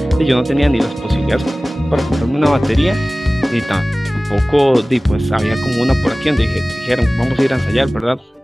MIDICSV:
0, 0, Header, 1, 8, 480
1, 0, Start_track
1, 0, Tempo, 659341
1, 80, Time_signature, 4, 2, 24, 8
1, 5828, End_track
2, 0, Start_track
2, 0, Title_t, "String section"
2, 0, Program_c, 0, 48
2, 86, Note_on_c, 0, 73, 76
2, 87, Note_on_c, 0, 82, 75
2, 89, Note_on_c, 0, 87, 90
2, 91, Note_on_c, 0, 77, 72
2, 1505, Note_off_c, 0, 73, 0
2, 1509, Note_off_c, 0, 82, 0
2, 1511, Note_off_c, 0, 77, 0
2, 1514, Note_on_c, 0, 73, 74
2, 1516, Note_on_c, 0, 79, 60
2, 1517, Note_on_c, 0, 76, 60
2, 1985, Note_off_c, 0, 87, 0
2, 1992, Note_off_c, 0, 73, 0
2, 1993, Note_off_c, 0, 79, 0
2, 1994, Note_off_c, 0, 76, 0
2, 5828, End_track
3, 0, Start_track
3, 0, Title_t, "Muted trumpet"
3, 0, Program_c, 1, 59
3, 2023, Note_on_c, 1, 75, 96
3, 2491, Note_on_c, 1, 73, 91
3, 2502, Note_off_c, 1, 75, 0
3, 2866, Note_on_c, 1, 70, 79
3, 2877, Note_off_c, 1, 73, 0
3, 2981, Note_on_c, 1, 68, 71
3, 2992, Note_off_c, 1, 70, 0
3, 3451, Note_off_c, 1, 68, 0
3, 3949, Note_on_c, 1, 75, 111
3, 4423, Note_on_c, 1, 73, 95
3, 4434, Note_off_c, 1, 75, 0
3, 4655, Note_on_c, 1, 75, 105
3, 4666, Note_off_c, 1, 73, 0
3, 5139, Note_on_c, 1, 73, 88
3, 5150, Note_off_c, 1, 75, 0
3, 5366, Note_off_c, 1, 73, 0
3, 5371, Note_on_c, 1, 73, 93
3, 5713, Note_off_c, 1, 73, 0
3, 5828, End_track
4, 0, Start_track
4, 0, Title_t, "Tine electric piano"
4, 0, Program_c, 2, 4
4, 0, Control_c, 2, 64, 127
4, 0, Note_on_c, 2, 58, 67
4, 0, Note_on_c, 2, 61, 67
4, 0, Note_on_c, 2, 63, 79
4, 0, Note_on_c, 2, 70, 81
4, 0, Note_on_c, 2, 73, 93
4, 0, Note_on_c, 2, 75, 95
4, 73, Note_on_c, 2, 71, 80
4, 77, Note_off_c, 2, 70, 0
4, 80, Note_off_c, 2, 58, 0
4, 88, Note_on_c, 2, 53, 56
4, 89, Note_on_c, 2, 70, 51
4, 91, Control_c, 2, 64, 0
4, 94, Note_off_c, 2, 61, 0
4, 94, Note_off_c, 2, 73, 0
4, 94, Note_on_c, 2, 59, 63
4, 95, Note_off_c, 2, 63, 0
4, 95, Note_off_c, 2, 75, 0
4, 97, Note_on_c, 2, 63, 59
4, 221, Control_c, 2, 64, 127
4, 413, Note_off_c, 2, 53, 0
4, 414, Note_off_c, 2, 70, 0
4, 418, Note_off_c, 2, 63, 0
4, 527, Note_off_c, 2, 71, 0
4, 541, Note_off_c, 2, 59, 0
4, 810, Note_on_c, 2, 53, 51
4, 812, Note_on_c, 2, 58, 48
4, 816, Note_on_c, 2, 59, 49
4, 816, Note_on_c, 2, 63, 56
4, 1022, Note_off_c, 2, 53, 0
4, 1023, Note_off_c, 2, 58, 0
4, 1025, Note_off_c, 2, 59, 0
4, 1025, Note_off_c, 2, 63, 0
4, 1530, Control_c, 2, 64, 0
4, 1532, Note_on_c, 2, 55, 57
4, 1534, Note_on_c, 2, 61, 56
4, 1538, Note_on_c, 2, 64, 63
4, 1667, Control_c, 2, 64, 127
4, 1982, Note_off_c, 2, 55, 0
4, 1983, Note_off_c, 2, 61, 0
4, 1986, Note_off_c, 2, 64, 0
4, 1995, Note_on_c, 2, 51, 58
4, 2003, Note_on_c, 2, 56, 56
4, 2009, Control_c, 2, 64, 0
4, 2018, Note_on_c, 2, 61, 54
4, 2025, Note_on_c, 2, 66, 63
4, 2123, Control_c, 2, 64, 127
4, 3649, Note_off_c, 2, 51, 0
4, 3653, Note_off_c, 2, 56, 0
4, 3660, Note_off_c, 2, 61, 0
4, 3664, Note_off_c, 2, 66, 0
4, 3681, Note_on_c, 2, 51, 65
4, 3688, Control_c, 2, 64, 0
4, 3693, Note_on_c, 2, 56, 75
4, 3702, Note_on_c, 2, 61, 73
4, 3713, Note_on_c, 2, 65, 80
4, 3807, Control_c, 2, 64, 127
4, 5571, Note_off_c, 2, 51, 0
4, 5578, Note_off_c, 2, 56, 0
4, 5582, Note_off_c, 2, 61, 0
4, 5587, Note_off_c, 2, 65, 0
4, 5602, Note_on_c, 2, 63, 48
4, 5606, Note_on_c, 2, 56, 43
4, 5612, Note_on_c, 2, 61, 44
4, 5620, Note_on_c, 2, 65, 57
4, 5828, Note_off_c, 2, 56, 0
4, 5828, Note_off_c, 2, 61, 0
4, 5828, Note_off_c, 2, 63, 0
4, 5828, Note_off_c, 2, 65, 0
4, 5828, End_track
5, 0, Start_track
5, 0, Title_t, "Saxophone section"
5, 0, Program_c, 3, 65
5, 1410, Note_on_c, 3, 58, 63
5, 1411, Note_on_c, 3, 47, 66
5, 1412, Note_on_c, 3, 65, 74
5, 1502, Note_off_c, 3, 58, 0
5, 1503, Note_off_c, 3, 47, 0
5, 1503, Note_off_c, 3, 65, 0
5, 1760, Note_on_c, 3, 67, 77
5, 1761, Note_on_c, 3, 52, 68
5, 1762, Note_on_c, 3, 61, 79
5, 1913, Note_off_c, 3, 67, 0
5, 1914, Note_off_c, 3, 52, 0
5, 1914, Note_off_c, 3, 61, 0
5, 5828, End_track
6, 0, Start_track
6, 0, Title_t, "Fingered electric bass"
6, 0, Program_c, 4, 33
6, 0, Note_on_c, 4, 36, 93
6, 89, Note_off_c, 4, 36, 0
6, 89, Note_on_c, 4, 37, 109
6, 515, Note_off_c, 4, 37, 0
6, 811, Note_on_c, 4, 37, 94
6, 1021, Note_off_c, 4, 37, 0
6, 1298, Note_on_c, 4, 39, 82
6, 1505, Note_off_c, 4, 39, 0
6, 1531, Note_on_c, 4, 39, 93
6, 1645, Note_off_c, 4, 39, 0
6, 1776, Note_on_c, 4, 31, 90
6, 1984, Note_off_c, 4, 31, 0
6, 2010, Note_on_c, 4, 32, 106
6, 2220, Note_off_c, 4, 32, 0
6, 2379, Note_on_c, 4, 34, 85
6, 2472, Note_off_c, 4, 34, 0
6, 2730, Note_on_c, 4, 32, 88
6, 3309, Note_off_c, 4, 32, 0
6, 3686, Note_on_c, 4, 30, 95
6, 4113, Note_off_c, 4, 30, 0
6, 4300, Note_on_c, 4, 30, 94
6, 4393, Note_off_c, 4, 30, 0
6, 4646, Note_on_c, 4, 29, 94
6, 4858, Note_off_c, 4, 29, 0
6, 5118, Note_on_c, 4, 34, 87
6, 5334, Note_off_c, 4, 34, 0
6, 5509, Note_on_c, 4, 30, 87
6, 5598, Note_off_c, 4, 30, 0
6, 5613, Note_on_c, 4, 38, 90
6, 5822, Note_off_c, 4, 38, 0
6, 5828, End_track
7, 0, Start_track
7, 0, Title_t, "Muted fingered electric bass strokes"
7, 709, Note_on_c, 9, 29, 44
7, 782, Note_off_c, 9, 29, 0
7, 1190, Note_on_c, 9, 29, 47
7, 1262, Note_off_c, 9, 29, 0
7, 2632, Note_on_c, 9, 29, 38
7, 2705, Note_off_c, 9, 29, 0
7, 4546, Note_on_c, 9, 29, 45
7, 4619, Note_off_c, 9, 29, 0
7, 5024, Note_on_c, 9, 29, 45
7, 5097, Note_off_c, 9, 29, 0
7, 5828, End_track
8, 0, Start_track
8, 0, Title_t, "Drums"
8, 82, Note_on_c, 9, 36, 119
8, 82, Note_on_c, 9, 42, 95
8, 154, Note_off_c, 9, 36, 0
8, 155, Note_off_c, 9, 42, 0
8, 217, Note_on_c, 9, 42, 42
8, 289, Note_off_c, 9, 42, 0
8, 330, Note_on_c, 9, 42, 63
8, 403, Note_off_c, 9, 42, 0
8, 455, Note_on_c, 9, 36, 94
8, 458, Note_on_c, 9, 42, 49
8, 528, Note_off_c, 9, 36, 0
8, 531, Note_off_c, 9, 42, 0
8, 582, Note_on_c, 9, 38, 103
8, 655, Note_off_c, 9, 38, 0
8, 700, Note_on_c, 9, 42, 52
8, 773, Note_off_c, 9, 42, 0
8, 803, Note_on_c, 9, 36, 88
8, 803, Note_on_c, 9, 42, 64
8, 875, Note_off_c, 9, 36, 0
8, 876, Note_off_c, 9, 42, 0
8, 945, Note_on_c, 9, 42, 50
8, 1018, Note_off_c, 9, 42, 0
8, 1064, Note_on_c, 9, 38, 61
8, 1137, Note_off_c, 9, 38, 0
8, 1194, Note_on_c, 9, 38, 61
8, 1266, Note_off_c, 9, 38, 0
8, 1436, Note_on_c, 9, 38, 73
8, 1509, Note_off_c, 9, 38, 0
8, 1544, Note_on_c, 9, 38, 84
8, 1616, Note_off_c, 9, 38, 0
8, 1781, Note_on_c, 9, 38, 99
8, 1854, Note_off_c, 9, 38, 0
8, 1914, Note_on_c, 9, 38, 102
8, 1987, Note_off_c, 9, 38, 0
8, 2001, Note_on_c, 9, 36, 116
8, 2002, Note_on_c, 9, 49, 88
8, 2073, Note_off_c, 9, 36, 0
8, 2075, Note_off_c, 9, 49, 0
8, 2138, Note_on_c, 9, 42, 45
8, 2210, Note_off_c, 9, 42, 0
8, 2251, Note_on_c, 9, 42, 64
8, 2323, Note_off_c, 9, 42, 0
8, 2372, Note_on_c, 9, 36, 92
8, 2374, Note_on_c, 9, 42, 45
8, 2445, Note_off_c, 9, 36, 0
8, 2447, Note_off_c, 9, 42, 0
8, 2498, Note_on_c, 9, 38, 102
8, 2571, Note_off_c, 9, 38, 0
8, 2614, Note_on_c, 9, 42, 47
8, 2629, Note_on_c, 9, 38, 33
8, 2687, Note_off_c, 9, 42, 0
8, 2702, Note_off_c, 9, 38, 0
8, 2719, Note_on_c, 9, 42, 69
8, 2792, Note_off_c, 9, 42, 0
8, 2856, Note_on_c, 9, 42, 43
8, 2928, Note_off_c, 9, 42, 0
8, 2950, Note_on_c, 9, 42, 95
8, 3023, Note_off_c, 9, 42, 0
8, 3093, Note_on_c, 9, 42, 49
8, 3166, Note_off_c, 9, 42, 0
8, 3189, Note_on_c, 9, 36, 87
8, 3199, Note_on_c, 9, 42, 74
8, 3262, Note_off_c, 9, 36, 0
8, 3272, Note_off_c, 9, 42, 0
8, 3341, Note_on_c, 9, 42, 43
8, 3414, Note_off_c, 9, 42, 0
8, 3456, Note_on_c, 9, 38, 102
8, 3529, Note_off_c, 9, 38, 0
8, 3574, Note_on_c, 9, 42, 41
8, 3594, Note_on_c, 9, 38, 37
8, 3647, Note_off_c, 9, 42, 0
8, 3667, Note_off_c, 9, 38, 0
8, 3679, Note_on_c, 9, 36, 111
8, 3681, Note_on_c, 9, 42, 65
8, 3752, Note_off_c, 9, 36, 0
8, 3754, Note_off_c, 9, 42, 0
8, 3814, Note_on_c, 9, 42, 53
8, 3887, Note_off_c, 9, 42, 0
8, 3921, Note_on_c, 9, 42, 91
8, 3994, Note_off_c, 9, 42, 0
8, 4051, Note_on_c, 9, 42, 43
8, 4124, Note_off_c, 9, 42, 0
8, 4166, Note_on_c, 9, 42, 67
8, 4239, Note_off_c, 9, 42, 0
8, 4291, Note_on_c, 9, 36, 83
8, 4293, Note_on_c, 9, 42, 47
8, 4363, Note_off_c, 9, 36, 0
8, 4366, Note_off_c, 9, 42, 0
8, 4418, Note_on_c, 9, 38, 107
8, 4490, Note_off_c, 9, 38, 0
8, 4534, Note_on_c, 9, 42, 49
8, 4606, Note_off_c, 9, 42, 0
8, 4638, Note_on_c, 9, 42, 60
8, 4639, Note_on_c, 9, 36, 91
8, 4710, Note_off_c, 9, 42, 0
8, 4712, Note_off_c, 9, 36, 0
8, 4782, Note_on_c, 9, 42, 48
8, 4854, Note_off_c, 9, 42, 0
8, 4875, Note_on_c, 9, 42, 87
8, 4947, Note_off_c, 9, 42, 0
8, 5020, Note_on_c, 9, 42, 51
8, 5093, Note_off_c, 9, 42, 0
8, 5110, Note_on_c, 9, 36, 96
8, 5122, Note_on_c, 9, 42, 69
8, 5183, Note_off_c, 9, 36, 0
8, 5195, Note_off_c, 9, 42, 0
8, 5260, Note_on_c, 9, 42, 43
8, 5333, Note_off_c, 9, 42, 0
8, 5377, Note_on_c, 9, 38, 101
8, 5450, Note_off_c, 9, 38, 0
8, 5492, Note_on_c, 9, 42, 36
8, 5512, Note_on_c, 9, 38, 35
8, 5565, Note_off_c, 9, 42, 0
8, 5585, Note_off_c, 9, 38, 0
8, 5602, Note_on_c, 9, 46, 47
8, 5675, Note_off_c, 9, 46, 0
8, 5736, Note_on_c, 9, 42, 53
8, 5809, Note_off_c, 9, 42, 0
8, 5828, End_track
0, 0, End_of_file